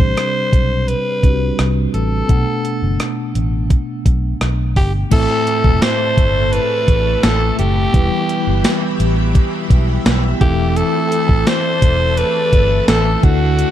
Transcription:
Already playing: C3 G3 C4 D4 G4 C5
0.00 A1, kick
0.17 cross-stick, closed hi-hat
0.53 B1, kick, closed hi-hat
0.88 B4, closed hi-hat
1.23 C2 G3 C4 D4 F#4, kick, closed hi-hat
1.30 G4
1.59 C2, cross-stick, closed hi-hat
1.94 A1 A4, closed hi-hat
2.28 B1 B2 A3 B3 D4 F#5, kick, closed hi-hat
2.65 closed hi-hat
2.82 F#1
3.00 cross-stick, closed hi-hat
3.35 A1, closed hi-hat
3.70 kick, closed hi-hat
4.06 B1, kick, closed hi-hat
4.41 B1, cross-stick, closed hi-hat
4.76 G1 G4, kick, open hi-hat
5.11 A1 A2 E3 A3 C4 E4 A4 E5 A5 E6, kick, closed hi-hat, crash
5.47 closed hi-hat
5.64 E1, kick
5.81 A2 E3 A3 C5, snare, closed hi-hat, tambourine
6.17 G1, kick, closed hi-hat
6.51 A2 E3 B4, closed hi-hat
6.57 A3
6.88 A1, kick, closed hi-hat
7.23 A1 A4, snare, closed hi-hat, tambourine
7.59 F#1 G4, closed hi-hat
7.93 E1 E2 B2 E3 G3 B3 E4 G4 B4 B5, kick, closed hi-hat
8.29 closed hi-hat
8.47 G1
8.64 E2 B2 E3, snare, closed hi-hat, tambourine
9.00 A1, closed hi-hat
9.34 E2 B2 E3, kick, closed hi-hat
9.70 B1, kick, closed hi-hat
10.06 B1, snare, closed hi-hat, tambourine
10.40 E1 A2 E3 A3 C4 E4 G4 A4 E5 A5, kick, closed hi-hat
10.76 A4, closed hi-hat
11.12 closed hi-hat
11.29 A1, kick
11.46 A2 E3 A3 C5, snare, closed hi-hat, tambourine
11.82 E1, kick, closed hi-hat
12.17 A2 E3 A3 B4, closed hi-hat
12.53 G1, kick, closed hi-hat
12.88 A1 A4, snare, closed hi-hat, tambourine
13.22 D2 D3 A3 D4 E4 F#4 A4 F#5 D6, kick, closed hi-hat
13.59 closed hi-hat

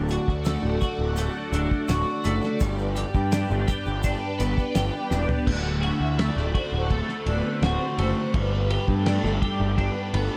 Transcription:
Already playing: D1 D2 D4 F#4 A4 D5 F#5
0.08 F#4, closed hi-hat, shaker
0.28 D2, kick, snare
0.44 A3, snare, closed hi-hat, shaker
0.63 D1
0.81 F#4, kick, closed hi-hat, shaker
0.99 D1
1.16 A3, closed hi-hat, shaker
1.52 D1 D3, closed hi-hat, shaker
1.71 kick
1.88 D1 F#4, snare, closed hi-hat, shaker
2.24 F#1 A3, closed hi-hat, shaker
2.42 snare, shaker
2.60 G1 G2 G4 B4 G5, kick, closed hi-hat, shaker
2.79 shaker
2.96 G4, snare, closed hi-hat, shaker
3.14 G2, kick, shaker
3.32 D4, snare, closed hi-hat, shaker
3.50 G1, shaker
3.68 G4, kick, closed hi-hat, shaker
3.86 G1, shaker
4.03 D4, kick, closed hi-hat, shaker
4.38 G1 B3, closed hi-hat, shaker
4.58 kick, shaker
4.75 G1 G4, snare, closed hi-hat, shaker
5.10 E1 D4, snare, shaker
5.29 floor tom
5.45 D1 D2 F#5, kick, crash
5.81 F#4 E5, ride
6.00 D2 E5
6.18 A3 D5, snare, ride
6.36 D1, snare
6.54 F#4 C5, kick, ride
6.72 D1 A4
6.90 A3, kick, ride
7.09 snare
7.26 D1 D3 B4, ride
7.44 C5
7.62 D1 F#4, snare, ride
7.98 F#1 A3, ride
8.34 G1 G2 B4, kick, ride
8.70 G4, ride
8.88 G2 A4, kick
9.06 D4, snare, ride
9.24 G1, snare
9.42 G4, kick, ride
9.60 G1
9.78 D4 B4, kick, ride
10.14 G1 B3 A4, ride

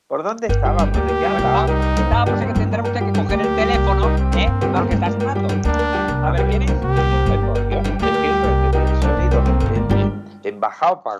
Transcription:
0.49 G1, cowbell, high conga, low agogo
0.65 G3 G4 G5, high conga
0.79 cowbell, high conga, low agogo
0.94 D2 A#3 G4 A#4 D5, cowbell, high conga, low agogo
1.09 cowbell, high conga
1.23 G3 G4 G5, high conga, low agogo
1.38 C2 A#3 A#4 D5, cowbell, high conga, low timbale
1.54 high conga
1.67 G3 D#4 G4 G5, cowbell, high conga, low agogo
1.82 cowbell, high conga
1.96 A#3 A#4 C5, cowbell, high conga, low agogo
2.12 G2, high conga
2.26 G3 D4 G4 G5, cowbell, high conga, low conga, low agogo
2.41 A#3 C4 A#4 C5, high conga, low conga, low agogo
2.55 G2, cowbell, high conga, low timbale, low agogo
2.71 A#3 A#4 D5, high conga
2.85 cowbell, high conga, low agogo
3.01 G3 G4 G5, high conga
3.14 cowbell, high conga, low agogo
3.29 D2 A#3 G4 A#4 D5, cowbell, high conga, low agogo
3.44 cowbell, high conga
3.58 G3 G4 G5, high conga, low agogo
3.73 C2 A#3 A#4 D5, cowbell, high conga
3.88 high conga
4.03 G3 D#4 G4 G5, cowbell, high conga, low agogo
4.17 C4, cowbell, high conga
4.32 A#3 A#4 C5, cowbell, high conga, low agogo
4.47 G2, high conga
4.61 G3 G4 G5, cowbell, high conga, low conga, high timbale, low agogo
4.76 A#3 A#4 C5, high conga, low conga, high timbale, low agogo
4.91 G2, cowbell, high conga, low timbale, low agogo
5.06 A#3 A#4 D5, high conga, low timbale
5.20 cowbell, high conga, low agogo
5.35 G3 G4 G5, high conga
5.49 cowbell, high conga, low agogo
5.64 D2 A#3 D4 A#4 D5, cowbell, high conga, low agogo
5.79 cowbell, high conga
5.93 G3 G4 G5, high conga, low agogo
6.08 C2 A#3 A#4 D5, cowbell, high conga
6.24 high conga
6.38 G3 G4 G5, cowbell, high conga, low agogo
6.52 cowbell, high conga
6.67 A#3 A#4 C5, cowbell, high conga, low agogo
6.82 C2 G4, high conga
6.96 G3 G4 G5, cowbell, high conga, low conga, low agogo
7.11 A#3 A#4 C5, high conga, low agogo
7.26 G1, cowbell, high conga, low agogo
7.41 A#3 A#4 D5, high conga
7.55 cowbell, high conga, low agogo
7.71 G3 G4 G5, high conga
7.84 cowbell, high conga, low agogo
7.99 D2 A#3 G4 A#4 D5, cowbell, high conga, low agogo
8.14 cowbell, high conga
8.29 G3 G4 G5, high conga, low agogo
8.44 C2 A#3 A#4 D5, cowbell, high conga
8.58 high conga
8.73 G3 D#4 G4 G5, cowbell, high conga, low agogo
8.87 cowbell, high conga
9.02 A#3 D4 A#4 C5, cowbell, high conga, low agogo
9.17 C2, high conga
9.31 G3 C4 G4 G5, cowbell, high conga, low conga, low agogo
9.46 A#3 A#4 C5, high conga, high timbale, low agogo
9.60 G1, cowbell, high timbale, low agogo
9.66 low conga
9.75 A#3 A#4 D5, low conga, low timbale
9.90 G1 G3 D4 G4 A#4 D5 G5, low bongo, low conga, low timbale

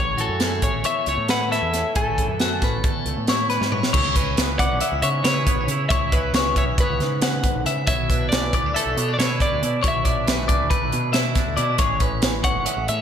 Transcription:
Already playing: A1 A2 C#5
0.17 A1 E3 F#4 A4, closed hi-hat
0.29 F#2
0.40 A3 G#4, snare, closed hi-hat
0.62 A1 C#4 C#5, kick, closed hi-hat
0.84 E2 C#5 E5, closed hi-hat
1.06 C#2 A3 C#5, closed hi-hat
1.17 A2
1.28 E4 B4 F#5, snare, closed hi-hat
1.51 C#4 A4 E5, snare, closed hi-hat
1.62 E2
1.73 A2, snare, closed hi-hat
1.95 A1 A2 E3 A3 C#4 E4 A4 G#5, kick, closed hi-hat
2.17 A1 E3, kick, closed hi-hat
2.28 F#2
2.40 A3 F#4, snare, closed hi-hat
2.62 A1 C#4 B4, kick, snare, closed hi-hat
2.84 E2 A4, kick, closed hi-hat
3.06 C#2 A3, closed hi-hat
3.17 A2
3.27 E4 C#5, snare, closed hi-hat
3.50 B3 B4, snare, closed hi-hat
3.61 G#2 C#4, snare
3.72 A2 C#5, mid tom
3.83 snare
3.93 C#2 C#3 E4 C#5, kick, crash
4.16 C#4 B4, kick, closed hi-hat
4.37 C#2 E3 B3, snare, closed hi-hat
4.59 C#4 D5 F#5, kick, closed hi-hat
4.70 B1
4.81 B3 E5, closed hi-hat
4.92 C#2
5.02 G#2 C#3 C#4 C#5 E5, closed hi-hat
5.24 C#3 E4 B4 C#5, snare, closed hi-hat
5.47 B3, kick, closed hi-hat
5.56 B1
5.61 C#4
5.67 C#3, closed hi-hat
5.71 E4
5.89 C#2 C#3 E4 C#5 E5, kick, closed hi-hat
6.12 C#4 B4 E5, kick, closed hi-hat
6.33 C#2 E3 B3 C#5, snare, closed hi-hat
6.56 C#4 C#5 E5, kick, closed hi-hat
6.67 B1
6.78 B3 B4 C#5, kick, closed hi-hat
6.89 C#2
7.00 G#2 C#3 C#4, snare, closed hi-hat
7.22 C#3 E3 F#5, snare, closed hi-hat
7.43 D3, kick, closed hi-hat
7.55 B1
7.66 C#3 E5, closed hi-hat
7.87 B1 B2 E4 C#5 E5, kick, closed hi-hat
8.10 D4 B4, kick, closed hi-hat
8.29 B1 E3 D5, snare, closed hi-hat
8.33 A3
8.53 B3 D5, kick, closed hi-hat
8.64 D2 D4
8.74 A3 A4 E5, closed hi-hat
8.86 B1
8.97 B2 B3 C#5, closed hi-hat
9.08 D4
9.14 D5
9.18 B2 E4 B4 C#5, snare, closed hi-hat
9.40 D4 D5, kick, closed hi-hat
9.52 D2
9.63 B2 E4, closed hi-hat
9.83 B1 B2 E4 C#5, kick, closed hi-hat
9.88 E5
10.05 D4 D5, kick, closed hi-hat
10.27 B1 E3 A3 B4, snare, closed hi-hat
10.48 D4 D5, kick, closed hi-hat
10.61 D2
10.70 A3 B4, kick, closed hi-hat
10.82 B1
10.92 B2 D4, closed hi-hat
11.13 B2 E4 E5, snare, closed hi-hat
11.35 D4, kick, snare, closed hi-hat
11.48 D2
11.57 B2 E4 D5, closed hi-hat
11.78 A1 A2 E3 G#3 C#4 G#4 C#5, kick, closed hi-hat
12.00 C#4 B4, kick, closed hi-hat
12.22 A1 E3 G#3, snare, closed hi-hat
12.44 C#4 C#5 F#5, kick, closed hi-hat
12.55 G#1
12.65 G#3 E5, closed hi-hat
12.77 A1
12.88 E2 A2 C#4 C#5 E5, closed hi-hat

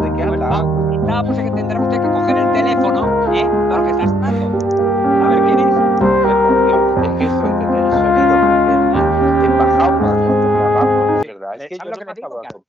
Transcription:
Already playing: D#2 D#4
0.24 G3
0.50 D#3
0.77 G3
1.02 G#2
1.28 C4
1.52 G#3 F4
1.78 C4
2.04 D#4
2.28 C4
2.53 C#4
2.77 C4
3.01 C#2 A#4
3.27 F4 G#4
3.52 G#3
3.77 F4
4.02 G2
4.28 A#3
4.53 G3 G4
4.79 A#3
5.04 C#4
5.28 A#3
5.53 C4
5.76 A#3
6.01 C2 C5
6.24 G4 A#4
6.49 C4
6.73 G4
6.96 F2
7.20 C4
7.44 G#3 F4
7.69 C4
7.92 C#2
8.16 C#4
8.42 G#3
8.68 C#4
8.93 D#2 G4
9.21 C#4
9.48 C4
9.75 C#4
9.99 G#2 G#4
10.28 C4
10.55 G#3
10.81 C4
11.08 D#4

